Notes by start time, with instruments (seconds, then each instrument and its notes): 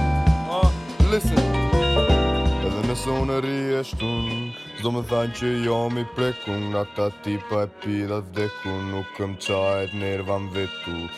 Already playing: fingered electric bass D2, upright piano B3 D4 F4 A4, flute G5
0.15 shaker
0.26 kick, ride, high conga, low conga, shaker
0.51 ride, shaker
0.63 kick, ride, shaker
0.88 snare, shaker
1.00 kick, ride, shaker
1.24 fingered electric bass B1, ride, high conga, shaker
1.36 fingered electric bass B1, upright piano D4 G4, snare, hi-hat pedal, ride, shaker
1.61 shaker
1.72 fingered electric bass C#2, upright piano F4 B4, kick, ride, low conga, shaker
1.96 upright piano A4 D5, high conga, shaker
2.07 fingered electric bass C2, upright piano B3 D4 E4 G4, kick, ride, shaker
2.34 shaker
2.46 kick, ride, shaker
2.70 snare, ride, high conga, shaker
2.82 fingered electric bass G1, snare, hi-hat pedal, ride, high conga, shaker
3.07 shaker
3.19 kick, ride, high conga, low conga, shaker
3.44 ride, shaker
3.56 ride, shaker
3.81 shaker
3.92 kick, ride, shaker
4.17 fingered electric bass E1, kick, high conga, shaker
4.29 snare, hi-hat pedal, ride, shaker
4.54 shaker
4.66 ride, low conga, shaker
4.89 ride, high conga, shaker
5.01 fingered electric bass B1, upright piano B3 D4 F4 A4, kick, ride, shaker
5.26 shaker
5.39 kick, ride, low conga, shaker
5.63 ride, high conga, shaker
5.75 fingered electric bass F1, snare, hi-hat pedal, ride, high conga, shaker
5.99 upright piano A4 D5, shaker
6.11 upright piano F4 B4, kick, ride, high conga, low conga, shaker
6.36 upright piano E4 A4, shaker
6.48 fingered electric bass E2, upright piano C4 D4 G4 G#4, kick, snare, shaker
6.73 snare, shaker
6.85 shaker
7.10 fingered electric bass E2, snare, high conga, shaker
7.21 fingered electric bass D2, snare, shaker
7.46 shaker
7.58 fingered electric bass F2, snare, low conga, shaker
7.82 snare, high conga, shaker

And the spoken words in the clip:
Ah, listen Edhe nëse unë rri e shtun Zdo me thanë që jam i prekun Ata tipa e pida vdekun Nuk këm qajt nerva më vetu.